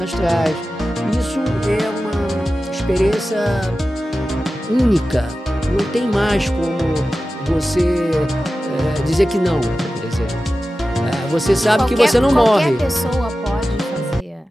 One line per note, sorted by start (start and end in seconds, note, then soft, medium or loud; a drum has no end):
0.00 3.76 C#4 medium
0.00 3.76 A#4 medium
0.00 3.76 F5 medium
0.00 1.10 A#5 medium
0.13 0.25 A#1 medium
0.13 1.09 F3 medium
0.13 1.09 A#3 medium
0.13 1.09 C#4 medium
0.13 0.64 F4 medium
0.13 1.09 A#4 loud
0.13 closed hi-hat medium
0.29 0.42 A#2 medium
0.29 closed hi-hat medium
0.29 mid tom medium
0.29 shaker medium
0.46 snare loud
0.46 closed hi-hat loud
0.46 shaker soft
0.63 shaker soft
0.79 0.92 A#1 medium
0.79 2.15 D#4 loud
0.79 open hi-hat medium
0.96 1.09 A#2 medium
0.96 closed hi-hat medium
0.96 shaker medium
1.13 2.09 F3 medium
1.13 2.09 A#3 medium
1.13 2.09 C#4 medium
1.13 2.09 A#4 medium
1.13 3.77 G#5 medium
1.13 kick loud
1.13 closed hi-hat medium
1.13 shaker soft
1.30 shaker soft
1.46 1.59 A#1 medium
1.46 closed hi-hat medium
1.46 mid tom medium
1.63 1.75 A#1 medium
1.63 closed hi-hat medium
1.63 shaker medium
1.80 snare loud
1.80 closed hi-hat medium
1.80 shaker soft
1.96 shaker soft
2.13 2.25 F2 medium
2.13 2.76 F3 loud
2.13 2.76 A#3 medium
2.13 2.76 C#4 medium
2.13 3.14 C#4 loud
2.13 2.76 C#5 loud
2.13 kick medium
2.13 closed hi-hat medium
2.29 2.42 F2 medium
2.29 closed hi-hat medium
2.29 shaker medium
2.46 kick loud
2.46 closed hi-hat medium
2.46 shaker soft
2.63 shaker soft
2.80 2.92 A#1 medium
2.80 3.76 F3 medium
2.80 3.76 A#3 medium
2.80 3.76 C#4 medium
2.80 3.76 A#4 loud
2.80 closed hi-hat medium
2.96 3.08 A#1 medium
2.96 closed hi-hat medium
2.96 shaker medium
3.13 3.64 A#3 medium
3.13 snare loud
3.13 closed hi-hat medium
3.13 shaker soft
3.30 shaker soft
3.46 3.58 A#1 loud
3.46 mid tom medium
3.46 open hi-hat medium
3.63 3.75 A#1 medium
3.63 closed hi-hat medium
3.63 shaker medium
3.79 4.75 G3 medium
3.79 4.75 C4 medium
3.79 9.09 C4 medium
3.79 4.75 D#4 medium
3.79 4.66 D#4 loud
3.79 9.09 G4 medium
3.79 4.75 A#4 medium
3.79 9.09 D#5 medium
3.79 14.20 A#5 medium
3.79 kick loud
3.79 closed hi-hat medium
3.79 shaker medium
3.96 shaker soft
4.13 4.25 C2 medium
4.13 closed hi-hat medium
4.29 4.42 C2 medium
4.29 closed hi-hat medium
4.29 shaker medium
4.46 snare loud
4.46 closed hi-hat medium
4.46 shaker medium
4.63 shaker soft
4.79 4.92 C2 loud
4.79 5.42 G3 loud
4.79 5.42 C4 medium
4.79 5.42 D#4 medium
4.79 5.42 D#5 loud
4.79 kick loud
4.79 closed hi-hat medium
4.96 5.08 C2 medium
4.96 closed hi-hat medium
4.96 shaker medium
5.13 kick loud
5.13 closed hi-hat medium
5.13 shaker medium
5.29 shaker soft
5.46 5.58 C2 medium
5.46 6.42 G3 loud
5.46 6.42 C4 medium
5.46 5.97 D#4 medium
5.46 6.42 D#4 medium
5.46 6.42 A#4 loud
5.46 closed hi-hat medium
5.63 5.75 G1 medium
5.63 closed hi-hat medium
5.63 mid tom medium
5.63 shaker medium
5.79 snare loud
5.79 closed hi-hat medium
5.79 shaker soft
5.96 shaker soft
6.13 6.25 C2 loud
6.13 7.33 C4 loud
6.13 open hi-hat medium
6.29 6.42 G1 medium
6.29 closed hi-hat medium
6.29 shaker medium
6.46 7.42 G3 medium
6.46 7.42 C4 medium
6.46 7.42 D#4 medium
6.46 7.42 A#4 medium
6.46 kick loud
6.46 closed hi-hat medium
6.46 shaker medium
6.63 shaker soft
6.79 6.92 C2 loud
6.79 closed hi-hat medium
6.79 mid tom medium
6.96 7.09 C2 medium
6.96 closed hi-hat medium
6.96 shaker medium
7.13 snare loud
7.13 closed hi-hat medium
7.13 shaker medium
7.29 shaker soft
7.46 7.58 G1 medium
7.46 8.09 G3 loud
7.46 8.09 C4 medium
7.46 8.48 D#4 loud
7.46 8.09 D#4 medium
7.46 8.09 D#5 loud
7.46 kick medium
7.46 closed hi-hat medium
7.63 7.75 G1 medium
7.63 closed hi-hat medium
7.63 shaker medium
7.79 kick loud
7.79 closed hi-hat medium
7.79 shaker medium
7.96 shaker soft
8.13 8.25 C2 medium
8.13 9.09 G3 medium
8.13 9.09 C4 medium
8.13 9.09 D#4 medium
8.13 9.09 A#4 loud
8.13 closed hi-hat medium
8.29 8.42 C2 medium
8.29 closed hi-hat medium
8.29 shaker medium
8.46 8.97 C4 loud
8.46 snare loud
8.46 closed hi-hat medium
8.46 shaker medium
8.63 shaker soft
8.79 8.92 C2 medium
8.79 mid tom medium
8.79 open hi-hat medium
8.96 9.09 C2 medium
8.96 closed hi-hat medium
8.96 shaker medium
9.13 10.09 F3 medium
9.13 10.09 A#3 medium
9.13 14.20 C#4 medium
9.13 10.09 C#4 medium
9.13 9.99 F4 loud
9.13 14.20 A#4 medium
9.13 10.09 A#4 medium
9.13 14.20 F5 medium
9.13 kick loud
9.13 closed hi-hat medium
9.13 shaker medium
9.29 shaker soft
9.46 9.59 A#1 loud
9.46 closed hi-hat medium
9.63 9.75 A#1 medium
9.63 closed hi-hat medium
9.63 shaker medium
9.79 snare loud
9.79 closed hi-hat loud
9.79 shaker medium
9.96 shaker soft
10.13 10.25 A#1 loud
10.13 10.76 F3 loud
10.13 10.75 A#3 medium
10.13 10.76 C#4 medium
10.13 10.75 C#5 loud
10.13 kick loud
10.13 closed hi-hat medium
10.29 10.42 A#1 medium
10.29 closed hi-hat medium
10.29 shaker medium
10.46 kick loud
10.46 closed hi-hat medium
10.46 shaker medium
10.63 shaker soft
10.79 10.92 A#1 medium
10.79 11.76 F3 medium
10.79 11.76 A#3 medium
10.79 11.76 C#4 medium
10.79 11.30 F4 medium
10.79 11.76 A#4 loud
10.79 closed hi-hat medium
10.96 11.08 A#2 medium
10.96 closed hi-hat medium
10.96 mid tom medium
10.96 shaker medium
11.13 snare loud
11.13 closed hi-hat medium
11.13 shaker medium
11.29 shaker soft
11.46 11.58 A#1 loud
11.46 12.66 G4 loud
11.46 open hi-hat medium
11.63 11.75 A#2 medium
11.63 closed hi-hat medium
11.63 shaker medium
11.79 12.76 F3 medium
11.79 12.76 A#3 medium
11.79 12.75 C#4 medium
11.79 12.76 A#4 medium
11.79 kick loud
11.79 closed hi-hat loud
11.79 shaker medium
11.96 shaker soft
12.13 12.25 A#1 medium
12.13 closed hi-hat medium
12.13 mid tom medium
12.29 12.42 A#1 medium
12.29 closed hi-hat medium
12.29 shaker medium
12.46 snare loud
12.46 closed hi-hat loud
12.46 shaker medium
12.63 shaker soft
12.79 12.92 F2 loud
12.79 13.42 F3 loud
12.79 13.42 A#3 medium
12.79 13.42 C#4 medium
12.79 13.66 A#4 loud
12.79 13.42 C#5 loud
12.79 kick medium
12.79 closed hi-hat medium
12.96 13.08 F2 medium
12.96 closed hi-hat medium
12.96 shaker medium
13.13 kick loud
13.13 closed hi-hat medium
13.13 shaker medium
13.29 shaker soft
13.46 13.58 A#1 medium
13.46 14.20 F3 loud
13.46 14.20 A#3 medium
13.46 14.20 C#4 medium
13.46 14.20 A#4 loud
13.46 closed hi-hat medium
13.63 13.75 A#1 medium
13.63 snare soft
13.63 closed hi-hat medium
13.63 shaker medium
13.80 14.20 C5 medium
13.80 snare loud
13.80 closed hi-hat loud
13.80 shaker medium
13.96 high tom medium
13.96 shaker soft
14.13 14.20 A#1 loud
14.13 mid tom medium
14.13 open hi-hat medium
14.13 mid tom medium